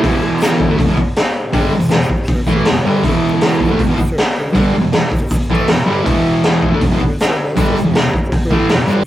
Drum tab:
HH |o-o-o-o-|o-o-o-o-|o-o-o-o-|o-o-o-o-|
SD |--o---o-|--o---o-|--o---o-|--o---o-|
BD |o--ooo--|o--ooo--|o--ooo--|o--ooo--|

HH |o-o-o-o-|o-o-o-o-|
SD |--o---o-|--o---o-|
BD |o--ooo--|o--ooo--|